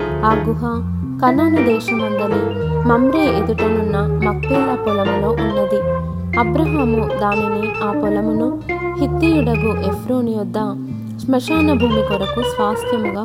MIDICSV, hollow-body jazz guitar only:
0, 0, Header, 1, 2, 480
1, 0, Start_track
1, 0, Tempo, 318471
1, 1567, Time_signature, 4, 2, 24, 8
1, 19827, End_track
2, 0, Start_track
2, 0, Title_t, "Hollow-body jazz guitar"
2, 0, Program_c, 0, 26
2, 0, Note_on_c, 0, 53, 58
2, 0, Note_on_c, 0, 57, 57
2, 0, Note_on_c, 0, 63, 62
2, 0, Note_on_c, 0, 68, 57
2, 400, Note_off_c, 0, 53, 0
2, 402, Note_off_c, 0, 57, 0
2, 408, Note_off_c, 0, 63, 0
2, 410, Note_off_c, 0, 68, 0
2, 452, Note_on_c, 0, 53, 64
2, 462, Note_on_c, 0, 57, 65
2, 462, Note_on_c, 0, 63, 68
2, 472, Note_on_c, 0, 68, 67
2, 602, Note_off_c, 0, 53, 0
2, 606, Note_off_c, 0, 57, 0
2, 606, Note_off_c, 0, 63, 0
2, 611, Note_off_c, 0, 68, 0
2, 2354, Note_on_c, 0, 52, 64
2, 2359, Note_on_c, 0, 58, 65
2, 2366, Note_on_c, 0, 63, 65
2, 2511, Note_off_c, 0, 52, 0
2, 2514, Note_off_c, 0, 58, 0
2, 2517, Note_off_c, 0, 63, 0
2, 3482, Note_on_c, 0, 52, 61
2, 3494, Note_on_c, 0, 58, 65
2, 3507, Note_on_c, 0, 63, 65
2, 3754, Note_off_c, 0, 52, 0
2, 3760, Note_off_c, 0, 58, 0
2, 3766, Note_off_c, 0, 63, 0
2, 4919, Note_on_c, 0, 52, 47
2, 4925, Note_on_c, 0, 58, 52
2, 4935, Note_on_c, 0, 63, 50
2, 5191, Note_off_c, 0, 52, 0
2, 5194, Note_off_c, 0, 58, 0
2, 5199, Note_off_c, 0, 63, 0
2, 5398, Note_on_c, 0, 53, 55
2, 5409, Note_on_c, 0, 57, 60
2, 5414, Note_on_c, 0, 63, 58
2, 5422, Note_on_c, 0, 68, 61
2, 5670, Note_off_c, 0, 53, 0
2, 5676, Note_off_c, 0, 57, 0
2, 5678, Note_off_c, 0, 63, 0
2, 5682, Note_off_c, 0, 68, 0
2, 6841, Note_on_c, 0, 50, 58
2, 6846, Note_on_c, 0, 60, 59
2, 6853, Note_on_c, 0, 63, 62
2, 6860, Note_on_c, 0, 66, 69
2, 7110, Note_off_c, 0, 50, 0
2, 7113, Note_off_c, 0, 60, 0
2, 7117, Note_off_c, 0, 63, 0
2, 7120, Note_off_c, 0, 66, 0
2, 7615, Note_on_c, 0, 53, 69
2, 7627, Note_on_c, 0, 58, 69
2, 7633, Note_on_c, 0, 62, 70
2, 7778, Note_off_c, 0, 53, 0
2, 7783, Note_off_c, 0, 58, 0
2, 7787, Note_off_c, 0, 62, 0
2, 8101, Note_on_c, 0, 58, 57
2, 8108, Note_on_c, 0, 64, 65
2, 8122, Note_on_c, 0, 69, 75
2, 8260, Note_off_c, 0, 58, 0
2, 8264, Note_off_c, 0, 64, 0
2, 8271, Note_off_c, 0, 69, 0
2, 19827, End_track
0, 0, End_of_file